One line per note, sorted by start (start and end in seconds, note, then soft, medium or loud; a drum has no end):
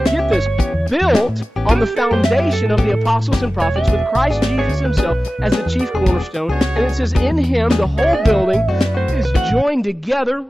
0.00 0.29 C#2 medium
0.05 0.32 E5 medium
0.05 muted clean electric guitar stroke soft
0.05 snare loud
0.05 closed hi-hat medium
0.19 0.36 B3 soft
0.19 0.35 C#4 soft
0.19 0.35 G4 soft
0.32 0.57 G1 medium
0.32 0.85 C#5 medium
0.32 closed hi-hat medium
0.46 muted clean electric guitar stroke soft
0.59 0.74 E3 medium
0.59 0.74 B3 medium
0.59 0.73 C#4 medium
0.59 0.73 G4 medium
0.59 kick medium
0.59 closed hi-hat medium
0.74 0.86 E2 medium
0.74 muted clean electric guitar stroke soft
0.86 muted clean electric guitar stroke soft
0.86 closed hi-hat medium
1.01 1.13 E2 medium
1.13 1.28 E3 medium
1.13 1.29 B3 medium
1.13 1.28 C#4 medium
1.13 1.28 G4 medium
1.13 snare loud
1.13 closed hi-hat medium
1.29 1.40 A2 medium
1.29 muted clean electric guitar stroke soft
1.41 muted clean electric guitar stroke soft
1.41 closed hi-hat medium
1.56 1.82 A1 medium
1.56 1.68 B3 soft
1.56 1.69 C#4 soft
1.56 1.69 G4 medium
1.69 1.84 E3 medium
1.69 1.84 B3 medium
1.69 1.83 C#4 medium
1.69 1.83 G4 medium
1.69 1.96 G4 loud
1.69 kick loud
1.69 closed hi-hat medium
1.96 2.11 A4 medium
1.96 muted clean electric guitar stroke soft
1.96 closed hi-hat medium
2.11 2.65 F#2 medium
2.11 2.23 B3 soft
2.11 2.24 C#4 soft
2.11 2.23 G4 medium
2.11 2.24 C5 medium
2.23 2.51 E5 medium
2.23 muted clean electric guitar stroke soft
2.23 snare loud
2.23 closed hi-hat medium
2.39 2.55 B3 soft
2.39 2.54 C#4 soft
2.39 2.54 G4 medium
2.51 3.05 A4 loud
2.51 closed hi-hat medium
2.65 2.91 A2 medium
2.65 muted clean electric guitar stroke soft
2.78 2.93 E3 medium
2.78 2.93 B3 medium
2.78 2.93 C#4 medium
2.78 2.92 G4 medium
2.78 kick medium
2.78 closed hi-hat medium
2.93 3.30 A2 medium
2.93 muted clean electric guitar stroke soft
3.05 muted clean electric guitar stroke soft
3.05 closed hi-hat medium
3.32 3.57 F#1 medium
3.32 3.47 E3 medium
3.32 3.48 B3 medium
3.32 3.48 C#4 medium
3.32 3.47 G4 medium
3.32 kick medium
3.32 snare loud
3.32 closed hi-hat medium
3.49 muted clean electric guitar stroke soft
3.60 3.85 E1 medium
3.60 3.76 C#5 loud
3.60 muted clean electric guitar stroke soft
3.60 closed hi-hat medium
3.76 3.87 B3 soft
3.76 3.88 C#4 soft
3.76 3.88 G4 medium
3.76 4.33 E5 medium
3.86 4.02 E1 medium
3.86 4.03 F#3 medium
3.86 4.03 B3 medium
3.86 4.03 D4 medium
3.86 4.08 F#4 medium
3.86 4.09 G#4 medium
3.86 4.02 G#4 medium
3.86 4.10 D5 medium
3.86 kick loud
3.86 closed hi-hat medium
4.03 muted clean electric guitar stroke soft
4.15 4.29 B1 loud
4.15 muted clean electric guitar stroke soft
4.15 closed hi-hat medium
4.28 4.67 G#1 medium
4.28 4.43 D4 soft
4.28 4.84 F#4 medium
4.28 4.84 G#4 medium
4.28 4.43 G#4 medium
4.28 4.85 D5 medium
4.33 4.43 B3 soft
4.33 4.55 D5 medium
4.42 muted clean electric guitar stroke soft
4.42 snare loud
4.42 closed hi-hat medium
4.58 4.74 B3 soft
4.58 4.74 D4 soft
4.58 4.73 G#4 soft
4.58 4.85 C#5 medium
4.68 4.94 D2 medium
4.68 closed hi-hat medium
4.85 4.97 B4 medium
4.85 muted clean electric guitar stroke soft
4.97 5.13 F#3 medium
4.97 5.13 B3 medium
4.97 5.12 D4 medium
4.97 5.12 G#4 medium
4.97 6.03 B4 medium
4.97 kick medium
4.97 closed hi-hat medium
5.11 5.23 B1 loud
5.11 muted clean electric guitar stroke soft
5.24 muted clean electric guitar stroke soft
5.24 closed hi-hat medium
5.39 5.50 B1 medium
5.52 5.67 F#3 medium
5.52 5.68 B3 medium
5.52 5.68 D4 medium
5.52 5.67 G#4 medium
5.52 snare loud
5.52 closed hi-hat medium
5.66 5.78 E2 loud
5.66 muted clean electric guitar stroke soft
5.78 5.94 F#4 medium
5.78 5.94 G#4 medium
5.78 5.94 D5 medium
5.78 muted clean electric guitar stroke soft
5.78 closed hi-hat medium
5.94 6.20 E1 medium
5.94 6.07 B3 soft
5.94 6.08 D4 medium
5.94 6.07 G#4 medium
6.06 6.22 F#3 medium
6.06 6.22 B3 medium
6.06 6.23 D4 medium
6.06 6.28 F#4 medium
6.06 6.28 G#4 medium
6.06 6.22 G#4 medium
6.06 6.29 D5 medium
6.06 kick loud
6.06 closed hi-hat medium
6.23 muted clean electric guitar stroke soft
6.34 muted clean electric guitar stroke soft
6.34 closed hi-hat medium
6.49 7.04 C#2 medium
6.49 6.62 B3 soft
6.49 6.62 D4 medium
6.49 7.03 F#4 loud
6.49 7.04 G#4 medium
6.49 6.61 G#4 medium
6.49 7.05 C#5 loud
6.61 muted clean electric guitar stroke soft
6.61 snare loud
6.61 closed hi-hat medium
6.76 6.93 B3 soft
6.76 6.92 D4 soft
6.76 6.91 G#4 medium
6.89 closed hi-hat medium
7.03 7.29 E2 medium
7.03 muted clean electric guitar stroke medium
7.15 7.30 F#3 medium
7.15 7.31 B3 medium
7.15 7.31 D4 loud
7.15 7.30 G#4 loud
7.15 kick medium
7.15 closed hi-hat medium
7.32 7.82 E2 medium
7.32 muted clean electric guitar stroke soft
7.43 muted clean electric guitar stroke soft
7.43 closed hi-hat medium
7.70 7.85 F#3 medium
7.70 7.86 B3 medium
7.70 7.85 D4 medium
7.70 7.84 G#4 medium
7.70 snare loud
7.70 closed hi-hat medium
7.85 8.11 C#2 medium
7.97 8.12 F#4 medium
7.97 8.12 G#4 medium
7.97 8.13 C#5 medium
7.97 8.14 D5 medium
7.97 muted clean electric guitar stroke soft
7.97 closed hi-hat medium
8.13 8.26 B3 soft
8.13 8.26 D4 soft
8.13 8.25 G#4 medium
8.13 8.73 E5 loud
8.23 8.39 D2 medium
8.23 8.40 E3 medium
8.23 8.41 A3 medium
8.23 8.40 C4 medium
8.23 8.45 E4 medium
8.23 8.46 F#4 medium
8.23 8.40 F#4 medium
8.23 8.47 C5 medium
8.23 kick loud
8.23 closed hi-hat medium
8.41 muted clean electric guitar stroke soft
8.53 8.67 A1 loud
8.53 muted clean electric guitar stroke soft
8.53 closed hi-hat medium
8.68 9.05 F#2 loud
8.68 8.80 A3 soft
8.68 8.80 C4 soft
8.68 9.23 E4 medium
8.68 8.80 F#4 medium
8.68 9.23 F#4 medium
8.68 9.24 B4 medium
8.73 8.93 D5 loud
8.80 muted clean electric guitar stroke soft
8.80 snare loud
8.80 closed hi-hat medium
8.95 9.11 A3 soft
8.95 9.11 C4 soft
8.95 9.10 F#4 medium
8.95 9.22 C5 medium
9.08 9.33 C2 medium
9.08 closed hi-hat medium
9.23 9.36 B4 loud
9.23 muted clean electric guitar stroke soft
9.34 9.50 E3 medium
9.34 9.50 A3 medium
9.34 9.49 C4 medium
9.34 9.49 F#4 medium
9.34 9.63 F#5 medium
9.34 kick medium
9.34 closed hi-hat medium
9.50 9.62 A1 loud
9.50 muted clean electric guitar stroke soft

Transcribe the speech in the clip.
Get this, built on the foundation of the apostles and prophets with Christ Jesus himself as the chief cornerstone. And it says, in him, the whole building is joined together.